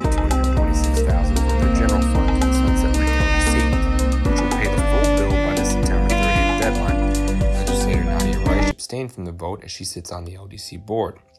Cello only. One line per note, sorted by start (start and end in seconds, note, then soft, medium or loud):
0.57 1.06 A#3 medium
1.10 2.17 A#3 loud
2.15 2.96 C4 loud
2.94 3.99 D#4 loud
4.26 4.80 B3 loud
4.78 5.30 D4 loud
5.31 5.79 D4 medium
6.10 6.84 F4 loud
8.46 8.71 D4 loud